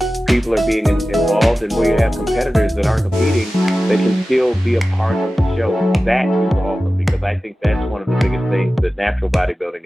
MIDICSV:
0, 0, Header, 1, 6, 480
1, 0, Start_track
1, 0, Tempo, 566038
1, 723, Time_signature, 4, 2, 24, 8
1, 8070, End_track
2, 0, Start_track
2, 0, Title_t, "Synth pluck"
2, 0, Program_c, 0, 84
2, 4, Note_on_c, 0, 78, 81
2, 11, Note_on_c, 0, 66, 64
2, 105, Note_off_c, 0, 78, 0
2, 108, Note_off_c, 0, 66, 0
2, 486, Note_on_c, 0, 76, 84
2, 493, Note_on_c, 0, 64, 63
2, 585, Note_off_c, 0, 76, 0
2, 590, Note_off_c, 0, 64, 0
2, 725, Note_on_c, 0, 75, 102
2, 733, Note_on_c, 0, 63, 79
2, 926, Note_off_c, 0, 75, 0
2, 930, Note_off_c, 0, 63, 0
2, 964, Note_on_c, 0, 76, 74
2, 970, Note_on_c, 0, 64, 61
2, 1415, Note_off_c, 0, 76, 0
2, 1418, Note_off_c, 0, 64, 0
2, 1925, Note_on_c, 0, 78, 89
2, 1932, Note_on_c, 0, 66, 69
2, 2025, Note_off_c, 0, 78, 0
2, 2029, Note_off_c, 0, 66, 0
2, 2164, Note_on_c, 0, 76, 82
2, 2170, Note_on_c, 0, 64, 65
2, 2502, Note_off_c, 0, 76, 0
2, 2505, Note_off_c, 0, 64, 0
2, 8070, End_track
3, 0, Start_track
3, 0, Title_t, "Analog polysynth"
3, 0, Program_c, 1, 90
3, 722, Note_on_c, 1, 52, 79
3, 723, Note_on_c, 1, 56, 72
3, 724, Note_on_c, 1, 59, 72
3, 724, Note_on_c, 1, 63, 73
3, 726, Note_on_c, 1, 71, 82
3, 837, Note_off_c, 1, 52, 0
3, 837, Note_off_c, 1, 56, 0
3, 838, Note_off_c, 1, 59, 0
3, 838, Note_off_c, 1, 63, 0
3, 839, Note_off_c, 1, 71, 0
3, 962, Note_on_c, 1, 52, 80
3, 964, Note_on_c, 1, 56, 72
3, 965, Note_on_c, 1, 59, 74
3, 965, Note_on_c, 1, 63, 69
3, 966, Note_on_c, 1, 68, 86
3, 1191, Note_off_c, 1, 52, 0
3, 1192, Note_off_c, 1, 56, 0
3, 1193, Note_off_c, 1, 59, 0
3, 1193, Note_off_c, 1, 63, 0
3, 1194, Note_off_c, 1, 68, 0
3, 1442, Note_on_c, 1, 52, 77
3, 1443, Note_on_c, 1, 56, 75
3, 1444, Note_on_c, 1, 59, 74
3, 1444, Note_on_c, 1, 63, 72
3, 1447, Note_on_c, 1, 68, 87
3, 1900, Note_off_c, 1, 52, 0
3, 1901, Note_off_c, 1, 56, 0
3, 1901, Note_off_c, 1, 59, 0
3, 1901, Note_off_c, 1, 63, 0
3, 1902, Note_off_c, 1, 68, 0
3, 2643, Note_on_c, 1, 54, 87
3, 2644, Note_on_c, 1, 61, 78
3, 2646, Note_on_c, 1, 64, 82
3, 2647, Note_on_c, 1, 69, 96
3, 2815, Note_off_c, 1, 54, 0
3, 2815, Note_off_c, 1, 61, 0
3, 2816, Note_off_c, 1, 64, 0
3, 2816, Note_off_c, 1, 69, 0
3, 3000, Note_on_c, 1, 54, 88
3, 3001, Note_on_c, 1, 61, 84
3, 3003, Note_on_c, 1, 64, 83
3, 3004, Note_on_c, 1, 69, 97
3, 3459, Note_off_c, 1, 54, 0
3, 3460, Note_off_c, 1, 61, 0
3, 3461, Note_off_c, 1, 64, 0
3, 3461, Note_off_c, 1, 69, 0
3, 4320, Note_on_c, 1, 54, 96
3, 4322, Note_on_c, 1, 61, 84
3, 4323, Note_on_c, 1, 64, 81
3, 4324, Note_on_c, 1, 69, 105
3, 4436, Note_off_c, 1, 54, 0
3, 4437, Note_off_c, 1, 61, 0
3, 4438, Note_off_c, 1, 64, 0
3, 4438, Note_off_c, 1, 69, 0
3, 4559, Note_on_c, 1, 54, 89
3, 4560, Note_on_c, 1, 61, 81
3, 4561, Note_on_c, 1, 64, 78
3, 4563, Note_on_c, 1, 69, 96
3, 4675, Note_off_c, 1, 54, 0
3, 4676, Note_off_c, 1, 61, 0
3, 4677, Note_off_c, 1, 64, 0
3, 4677, Note_off_c, 1, 69, 0
3, 4799, Note_on_c, 1, 54, 94
3, 4801, Note_on_c, 1, 61, 82
3, 4803, Note_on_c, 1, 64, 80
3, 4804, Note_on_c, 1, 69, 98
3, 5030, Note_off_c, 1, 54, 0
3, 5031, Note_off_c, 1, 61, 0
3, 5032, Note_off_c, 1, 64, 0
3, 5032, Note_off_c, 1, 69, 0
3, 5279, Note_on_c, 1, 54, 92
3, 5280, Note_on_c, 1, 61, 82
3, 5281, Note_on_c, 1, 64, 86
3, 5282, Note_on_c, 1, 69, 101
3, 5738, Note_off_c, 1, 54, 0
3, 5739, Note_off_c, 1, 61, 0
3, 5740, Note_off_c, 1, 64, 0
3, 5740, Note_off_c, 1, 69, 0
3, 6482, Note_on_c, 1, 54, 89
3, 6483, Note_on_c, 1, 59, 79
3, 6484, Note_on_c, 1, 63, 80
3, 6486, Note_on_c, 1, 69, 99
3, 6654, Note_off_c, 1, 54, 0
3, 6654, Note_off_c, 1, 59, 0
3, 6655, Note_off_c, 1, 63, 0
3, 6656, Note_off_c, 1, 69, 0
3, 6842, Note_on_c, 1, 54, 94
3, 6843, Note_on_c, 1, 59, 85
3, 6845, Note_on_c, 1, 63, 84
3, 6846, Note_on_c, 1, 69, 101
3, 7300, Note_off_c, 1, 54, 0
3, 7300, Note_off_c, 1, 59, 0
3, 7301, Note_off_c, 1, 63, 0
3, 7302, Note_off_c, 1, 69, 0
3, 8070, End_track
4, 0, Start_track
4, 0, Title_t, "Sub bass"
4, 0, Program_c, 2, 38
4, 0, Note_on_c, 2, 28, 91
4, 212, Note_off_c, 2, 28, 0
4, 366, Note_on_c, 2, 28, 90
4, 610, Note_off_c, 2, 28, 0
4, 725, Note_on_c, 2, 28, 101
4, 1051, Note_off_c, 2, 28, 0
4, 1203, Note_on_c, 2, 28, 100
4, 1367, Note_off_c, 2, 28, 0
4, 1446, Note_on_c, 2, 28, 95
4, 1690, Note_off_c, 2, 28, 0
4, 1805, Note_on_c, 2, 28, 91
4, 2131, Note_off_c, 2, 28, 0
4, 2285, Note_on_c, 2, 37, 87
4, 2530, Note_off_c, 2, 37, 0
4, 2645, Note_on_c, 2, 42, 94
4, 2890, Note_off_c, 2, 42, 0
4, 3003, Note_on_c, 2, 54, 88
4, 3576, Note_off_c, 2, 54, 0
4, 3843, Note_on_c, 2, 42, 98
4, 4334, Note_off_c, 2, 42, 0
4, 4563, Note_on_c, 2, 42, 91
4, 4808, Note_off_c, 2, 42, 0
4, 4923, Note_on_c, 2, 54, 88
4, 5495, Note_off_c, 2, 54, 0
4, 5765, Note_on_c, 2, 42, 100
4, 6255, Note_off_c, 2, 42, 0
4, 6483, Note_on_c, 2, 35, 97
4, 6729, Note_off_c, 2, 35, 0
4, 6842, Note_on_c, 2, 47, 87
4, 7415, Note_off_c, 2, 47, 0
4, 7682, Note_on_c, 2, 35, 103
4, 8070, Note_off_c, 2, 35, 0
4, 8070, End_track
5, 0, Start_track
5, 0, Title_t, "Downlifter"
5, 0, Program_c, 3, 103
5, 2644, Note_on_c, 3, 60, 80
5, 6483, Note_off_c, 3, 60, 0
5, 8070, End_track
6, 0, Start_track
6, 0, Title_t, "Drums"
6, 6, Note_on_c, 9, 46, 75
6, 6, Note_on_c, 9, 82, 55
6, 7, Note_off_c, 9, 82, 0
6, 7, Note_on_c, 9, 82, 49
6, 91, Note_off_c, 9, 46, 0
6, 92, Note_off_c, 9, 82, 0
6, 124, Note_on_c, 9, 42, 78
6, 124, Note_on_c, 9, 82, 75
6, 126, Note_off_c, 9, 82, 0
6, 126, Note_on_c, 9, 82, 53
6, 209, Note_off_c, 9, 42, 0
6, 211, Note_off_c, 9, 82, 0
6, 243, Note_on_c, 9, 36, 119
6, 243, Note_on_c, 9, 39, 127
6, 245, Note_on_c, 9, 82, 68
6, 247, Note_off_c, 9, 82, 0
6, 247, Note_on_c, 9, 82, 79
6, 253, Note_on_c, 9, 38, 102
6, 327, Note_off_c, 9, 39, 0
6, 328, Note_off_c, 9, 36, 0
6, 331, Note_off_c, 9, 82, 0
6, 337, Note_off_c, 9, 38, 0
6, 365, Note_on_c, 9, 42, 59
6, 365, Note_on_c, 9, 82, 59
6, 450, Note_off_c, 9, 42, 0
6, 450, Note_off_c, 9, 82, 0
6, 483, Note_on_c, 9, 46, 81
6, 483, Note_on_c, 9, 82, 58
6, 484, Note_off_c, 9, 82, 0
6, 484, Note_on_c, 9, 82, 50
6, 568, Note_off_c, 9, 46, 0
6, 569, Note_off_c, 9, 82, 0
6, 602, Note_on_c, 9, 82, 54
6, 606, Note_off_c, 9, 82, 0
6, 606, Note_on_c, 9, 42, 66
6, 606, Note_on_c, 9, 82, 70
6, 691, Note_off_c, 9, 42, 0
6, 691, Note_off_c, 9, 82, 0
6, 722, Note_on_c, 9, 82, 81
6, 724, Note_on_c, 9, 36, 125
6, 725, Note_off_c, 9, 82, 0
6, 725, Note_on_c, 9, 82, 84
6, 809, Note_off_c, 9, 36, 0
6, 810, Note_off_c, 9, 82, 0
6, 842, Note_on_c, 9, 82, 55
6, 847, Note_off_c, 9, 82, 0
6, 847, Note_on_c, 9, 42, 66
6, 847, Note_on_c, 9, 82, 67
6, 932, Note_off_c, 9, 42, 0
6, 932, Note_off_c, 9, 82, 0
6, 964, Note_on_c, 9, 82, 51
6, 966, Note_off_c, 9, 82, 0
6, 966, Note_on_c, 9, 46, 77
6, 966, Note_on_c, 9, 82, 54
6, 1051, Note_off_c, 9, 46, 0
6, 1051, Note_off_c, 9, 82, 0
6, 1083, Note_on_c, 9, 42, 76
6, 1083, Note_on_c, 9, 82, 78
6, 1168, Note_off_c, 9, 42, 0
6, 1168, Note_off_c, 9, 82, 0
6, 1203, Note_on_c, 9, 36, 120
6, 1204, Note_on_c, 9, 39, 120
6, 1204, Note_on_c, 9, 82, 86
6, 1205, Note_off_c, 9, 82, 0
6, 1205, Note_on_c, 9, 82, 64
6, 1214, Note_on_c, 9, 38, 97
6, 1288, Note_off_c, 9, 36, 0
6, 1289, Note_off_c, 9, 39, 0
6, 1290, Note_off_c, 9, 82, 0
6, 1299, Note_off_c, 9, 38, 0
6, 1323, Note_on_c, 9, 82, 51
6, 1324, Note_off_c, 9, 82, 0
6, 1324, Note_on_c, 9, 42, 52
6, 1324, Note_on_c, 9, 82, 51
6, 1409, Note_off_c, 9, 42, 0
6, 1409, Note_off_c, 9, 82, 0
6, 1444, Note_on_c, 9, 46, 84
6, 1444, Note_on_c, 9, 82, 58
6, 1529, Note_off_c, 9, 46, 0
6, 1529, Note_off_c, 9, 82, 0
6, 1563, Note_on_c, 9, 82, 51
6, 1566, Note_off_c, 9, 82, 0
6, 1566, Note_on_c, 9, 42, 71
6, 1566, Note_on_c, 9, 82, 75
6, 1651, Note_off_c, 9, 42, 0
6, 1651, Note_off_c, 9, 82, 0
6, 1681, Note_on_c, 9, 82, 74
6, 1682, Note_off_c, 9, 82, 0
6, 1682, Note_on_c, 9, 82, 74
6, 1683, Note_on_c, 9, 36, 109
6, 1767, Note_off_c, 9, 36, 0
6, 1767, Note_off_c, 9, 82, 0
6, 1803, Note_on_c, 9, 42, 65
6, 1803, Note_on_c, 9, 82, 65
6, 1806, Note_off_c, 9, 82, 0
6, 1806, Note_on_c, 9, 82, 57
6, 1888, Note_off_c, 9, 42, 0
6, 1891, Note_off_c, 9, 82, 0
6, 1924, Note_on_c, 9, 46, 77
6, 1924, Note_on_c, 9, 82, 57
6, 1927, Note_off_c, 9, 82, 0
6, 1927, Note_on_c, 9, 82, 48
6, 2009, Note_off_c, 9, 46, 0
6, 2012, Note_off_c, 9, 82, 0
6, 2043, Note_on_c, 9, 42, 77
6, 2043, Note_on_c, 9, 82, 75
6, 2044, Note_off_c, 9, 82, 0
6, 2044, Note_on_c, 9, 82, 52
6, 2128, Note_off_c, 9, 42, 0
6, 2129, Note_off_c, 9, 82, 0
6, 2161, Note_on_c, 9, 36, 118
6, 2163, Note_on_c, 9, 48, 63
6, 2164, Note_on_c, 9, 82, 75
6, 2246, Note_off_c, 9, 36, 0
6, 2248, Note_off_c, 9, 48, 0
6, 2249, Note_off_c, 9, 82, 0
6, 2283, Note_on_c, 9, 42, 57
6, 2283, Note_on_c, 9, 82, 58
6, 2285, Note_off_c, 9, 82, 0
6, 2285, Note_on_c, 9, 82, 41
6, 2368, Note_off_c, 9, 42, 0
6, 2369, Note_off_c, 9, 82, 0
6, 2401, Note_on_c, 9, 46, 79
6, 2401, Note_on_c, 9, 82, 56
6, 2403, Note_on_c, 9, 45, 98
6, 2404, Note_off_c, 9, 82, 0
6, 2404, Note_on_c, 9, 82, 50
6, 2486, Note_off_c, 9, 46, 0
6, 2487, Note_off_c, 9, 45, 0
6, 2489, Note_off_c, 9, 82, 0
6, 2522, Note_on_c, 9, 82, 55
6, 2523, Note_off_c, 9, 82, 0
6, 2523, Note_on_c, 9, 42, 65
6, 2523, Note_on_c, 9, 43, 96
6, 2523, Note_on_c, 9, 82, 68
6, 2607, Note_off_c, 9, 43, 0
6, 2608, Note_off_c, 9, 42, 0
6, 2608, Note_off_c, 9, 82, 0
6, 3122, Note_on_c, 9, 26, 114
6, 3207, Note_off_c, 9, 26, 0
6, 4081, Note_on_c, 9, 26, 117
6, 4166, Note_off_c, 9, 26, 0
6, 4563, Note_on_c, 9, 36, 114
6, 4648, Note_off_c, 9, 36, 0
6, 5043, Note_on_c, 9, 26, 114
6, 5043, Note_on_c, 9, 36, 118
6, 5128, Note_off_c, 9, 26, 0
6, 5128, Note_off_c, 9, 36, 0
6, 5523, Note_on_c, 9, 36, 105
6, 5607, Note_off_c, 9, 36, 0
6, 6000, Note_on_c, 9, 26, 118
6, 6001, Note_on_c, 9, 36, 112
6, 6085, Note_off_c, 9, 26, 0
6, 6086, Note_off_c, 9, 36, 0
6, 6483, Note_on_c, 9, 36, 111
6, 6568, Note_off_c, 9, 36, 0
6, 6963, Note_on_c, 9, 26, 118
6, 6963, Note_on_c, 9, 36, 115
6, 7047, Note_off_c, 9, 36, 0
6, 7048, Note_off_c, 9, 26, 0
6, 7442, Note_on_c, 9, 36, 102
6, 7527, Note_off_c, 9, 36, 0
6, 7920, Note_on_c, 9, 26, 116
6, 7921, Note_on_c, 9, 36, 111
6, 8005, Note_off_c, 9, 26, 0
6, 8006, Note_off_c, 9, 36, 0
6, 8070, End_track
0, 0, End_of_file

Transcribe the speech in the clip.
people are being in, involved and where you have competitors that aren't competing that can still be a part of the show. That is awesome because I think that's one of the biggest things that natural bodybuilding